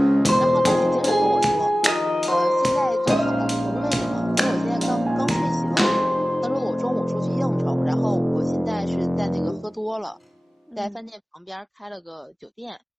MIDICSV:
0, 0, Header, 1, 5, 480
1, 0, Start_track
1, 0, Key_signature, -4, "minor"
1, 0, Tempo, 787402
1, 396, Time_signature, 6, 3, 24, 8
1, 877, Tempo, 815217
1, 1837, Tempo, 878477
1, 2797, Tempo, 975610
1, 5904, End_track
2, 0, Start_track
2, 0, Title_t, "Clean electric guitar"
2, 0, Program_c, 0, 27
2, 0, Note_on_c, 0, 77, 94
2, 143, Note_off_c, 0, 77, 0
2, 175, Note_on_c, 0, 72, 87
2, 659, Note_off_c, 0, 72, 0
2, 659, Note_on_c, 0, 68, 80
2, 1132, Note_on_c, 0, 75, 88
2, 1137, Note_off_c, 0, 68, 0
2, 1367, Note_off_c, 0, 75, 0
2, 1374, Note_on_c, 0, 72, 73
2, 1854, Note_off_c, 0, 72, 0
2, 1856, Note_on_c, 0, 77, 80
2, 2785, Note_off_c, 0, 77, 0
2, 3281, Note_on_c, 0, 72, 63
2, 5438, Note_off_c, 0, 72, 0
2, 5904, End_track
3, 0, Start_track
3, 0, Title_t, "Grand piano"
3, 0, Program_c, 1, 0
3, 0, Control_c, 1, 64, 127
3, 0, Note_on_c, 1, 49, 79
3, 0, Note_on_c, 1, 60, 69
3, 0, Note_on_c, 1, 65, 76
3, 0, Note_on_c, 1, 75, 83
3, 322, Note_off_c, 1, 49, 0
3, 325, Note_off_c, 1, 60, 0
3, 330, Note_off_c, 1, 65, 0
3, 333, Note_off_c, 1, 75, 0
3, 388, Note_on_c, 1, 53, 55
3, 394, Note_on_c, 1, 63, 56
3, 400, Note_on_c, 1, 79, 54
3, 404, Control_c, 1, 64, 0
3, 408, Note_on_c, 1, 68, 71
3, 509, Control_c, 1, 64, 127
3, 1041, Note_off_c, 1, 53, 0
3, 1045, Note_off_c, 1, 63, 0
3, 1047, Note_off_c, 1, 79, 0
3, 1051, Note_off_c, 1, 68, 0
3, 1107, Note_on_c, 1, 53, 55
3, 1115, Note_on_c, 1, 63, 51
3, 1123, Note_on_c, 1, 67, 45
3, 1130, Note_on_c, 1, 70, 66
3, 1764, Note_off_c, 1, 53, 0
3, 1768, Note_off_c, 1, 63, 0
3, 1772, Note_off_c, 1, 67, 0
3, 1775, Note_off_c, 1, 70, 0
3, 1829, Note_on_c, 1, 46, 57
3, 1833, Note_on_c, 1, 56, 53
3, 1838, Note_on_c, 1, 61, 56
3, 1843, Note_on_c, 1, 63, 60
3, 1845, Control_c, 1, 64, 0
3, 1849, Note_on_c, 1, 72, 65
3, 1949, Control_c, 1, 64, 127
3, 2475, Note_off_c, 1, 46, 0
3, 2477, Note_off_c, 1, 56, 0
3, 2479, Note_off_c, 1, 61, 0
3, 2482, Note_off_c, 1, 63, 0
3, 2485, Note_off_c, 1, 72, 0
3, 2545, Note_on_c, 1, 46, 59
3, 2550, Note_on_c, 1, 56, 53
3, 2554, Note_on_c, 1, 61, 50
3, 2559, Note_on_c, 1, 63, 57
3, 2564, Note_on_c, 1, 72, 63
3, 2800, Note_on_c, 1, 77, 56
3, 2905, Note_off_c, 1, 77, 0
3, 2914, Note_on_c, 1, 80, 49
3, 3021, Note_off_c, 1, 80, 0
3, 3030, Note_on_c, 1, 82, 55
3, 3195, Note_off_c, 1, 46, 0
3, 3197, Note_off_c, 1, 56, 0
3, 3199, Note_off_c, 1, 61, 0
3, 3202, Note_off_c, 1, 63, 0
3, 3204, Note_off_c, 1, 72, 0
3, 3229, Note_on_c, 1, 53, 51
3, 3250, Note_off_c, 1, 82, 0
3, 3251, Note_on_c, 1, 63, 52
3, 3272, Control_c, 1, 64, 0
3, 3275, Note_on_c, 1, 67, 52
3, 3299, Note_on_c, 1, 68, 59
3, 3351, Control_c, 1, 64, 127
3, 5413, Note_off_c, 1, 53, 0
3, 5423, Note_off_c, 1, 63, 0
3, 5436, Note_off_c, 1, 67, 0
3, 5447, Note_off_c, 1, 68, 0
3, 5904, End_track
4, 0, Start_track
4, 0, Title_t, "Analog synth bass"
4, 0, Program_c, 2, 38
4, 0, Note_on_c, 2, 37, 109
4, 134, Note_off_c, 2, 37, 0
4, 155, Note_on_c, 2, 28, 95
4, 371, Note_off_c, 2, 28, 0
4, 400, Note_on_c, 2, 29, 104
4, 855, Note_off_c, 2, 29, 0
4, 882, Note_on_c, 2, 34, 43
4, 928, Note_off_c, 2, 34, 0
4, 1841, Note_on_c, 2, 34, 89
4, 3010, Note_off_c, 2, 34, 0
4, 3026, Note_on_c, 2, 28, 68
4, 3245, Note_off_c, 2, 28, 0
4, 3269, Note_on_c, 2, 29, 88
4, 5088, Note_off_c, 2, 29, 0
4, 5904, End_track
5, 0, Start_track
5, 0, Title_t, "Drums"
5, 152, Note_on_c, 9, 36, 88
5, 155, Note_on_c, 9, 42, 84
5, 213, Note_off_c, 9, 36, 0
5, 216, Note_off_c, 9, 42, 0
5, 398, Note_on_c, 9, 36, 90
5, 399, Note_on_c, 9, 42, 72
5, 459, Note_off_c, 9, 36, 0
5, 460, Note_off_c, 9, 42, 0
5, 635, Note_on_c, 9, 42, 42
5, 696, Note_off_c, 9, 42, 0
5, 869, Note_on_c, 9, 42, 43
5, 879, Note_on_c, 9, 36, 80
5, 928, Note_off_c, 9, 42, 0
5, 938, Note_off_c, 9, 36, 0
5, 1114, Note_on_c, 9, 42, 65
5, 1126, Note_on_c, 9, 26, 103
5, 1173, Note_off_c, 9, 42, 0
5, 1185, Note_off_c, 9, 26, 0
5, 1342, Note_on_c, 9, 42, 45
5, 1401, Note_off_c, 9, 42, 0
5, 1590, Note_on_c, 9, 36, 76
5, 1591, Note_on_c, 9, 42, 47
5, 1649, Note_off_c, 9, 36, 0
5, 1650, Note_off_c, 9, 42, 0
5, 1840, Note_on_c, 9, 36, 93
5, 1841, Note_on_c, 9, 42, 58
5, 1895, Note_off_c, 9, 36, 0
5, 1896, Note_off_c, 9, 42, 0
5, 2068, Note_on_c, 9, 42, 41
5, 2122, Note_off_c, 9, 42, 0
5, 2299, Note_on_c, 9, 42, 38
5, 2308, Note_on_c, 9, 36, 77
5, 2354, Note_off_c, 9, 42, 0
5, 2363, Note_off_c, 9, 36, 0
5, 2550, Note_on_c, 9, 42, 61
5, 2561, Note_on_c, 9, 26, 91
5, 2604, Note_off_c, 9, 42, 0
5, 2615, Note_off_c, 9, 26, 0
5, 2790, Note_on_c, 9, 42, 42
5, 2840, Note_off_c, 9, 42, 0
5, 3023, Note_on_c, 9, 42, 45
5, 3024, Note_on_c, 9, 36, 78
5, 3072, Note_off_c, 9, 42, 0
5, 3073, Note_off_c, 9, 36, 0
5, 3267, Note_on_c, 9, 39, 61
5, 3267, Note_on_c, 9, 43, 67
5, 3274, Note_on_c, 9, 38, 69
5, 3316, Note_off_c, 9, 39, 0
5, 3316, Note_off_c, 9, 43, 0
5, 3323, Note_off_c, 9, 38, 0
5, 5904, End_track
0, 0, End_of_file